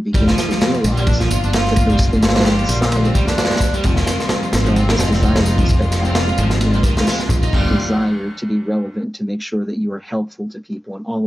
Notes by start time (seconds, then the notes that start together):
0.14 G1 D3 F3 G3 A#3 F4, kick, ride, tambourine
0.28 F3, snare, tambourine
0.38 snare, ride, tambourine
0.51 snare, tambourine
0.61 snare, ride, tambourine
0.74 ride, tambourine
0.84 A#1, ride, tambourine
0.97 G3, tambourine
1.07 D4, kick, ride, tambourine
1.20 F3, snare, tambourine
1.30 G1 F4, ride, tambourine
1.43 D4, tambourine
1.53 F4, snare, ride, tambourine
1.66 snare, tambourine
1.76 kick, ride, tambourine
1.89 G3, tambourine
1.99 kick, ride, tambourine
2.13 tambourine
2.22 snare, ride, tambourine
2.29 snare, ride
2.35 D4, snare, ride, tambourine
2.40 snare, ride
2.45 G4, snare, ride, tambourine
2.59 ride, tambourine
2.68 A#1 G3, ride, tambourine
2.82 snare, tambourine
2.92 ride, tambourine
3.05 C4, tambourine
3.15 G3, kick, ride, tambourine
3.27 D4, snare, tambourine
3.38 D4, snare, ride, tambourine
3.45 snare, ride
3.50 snare, ride, tambourine
3.56 snare, ride
3.60 kick, ride, tambourine
3.74 G3, ride, tambourine
3.83 F1 C3 F3 G#3 F4, kick, ride, tambourine
3.96 D#3, snare, tambourine
4.06 snare, ride, tambourine
4.20 snare, tambourine
4.29 snare, ride, tambourine
4.43 ride, tambourine
4.53 G#1, snare, ride, tambourine
4.66 F3, ride, tambourine
4.76 C4, ride, tambourine
4.89 D#3, snare, ride, tambourine
4.99 F1 D#4, snare, ride, tambourine
5.12 C4, snare, tambourine
5.22 D#4, kick, ride, tambourine
5.35 snare, ride, tambourine
5.46 snare, tambourine
5.58 F3, kick, ride, tambourine
5.69 kick, ride, tambourine
5.82 tambourine
5.92 snare, ride, tambourine
6.05 C4, tambourine
6.15 F4, snare, ride, tambourine
6.28 ride, tambourine
6.38 G#1 F3, ride, tambourine
6.50 snare, tambourine
6.61 ride, tambourine
6.74 A#3, tambourine
6.83 D#3, kick, ride, tambourine
6.97 F4, snare, tambourine
7.07 G#3, snare, ride, tambourine
7.20 snare, tambourine
7.29 A#1, kick, ride, tambourine
7.43 D#4, ride, tambourine
7.53 G1 D3 F3 G3 A#3 F4, kick, crash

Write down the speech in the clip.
begin to realize that those things are inside of you. Uh, this desire to be spectacular, you know, this desire to be relevant, to make sure that you are helpful to people, and all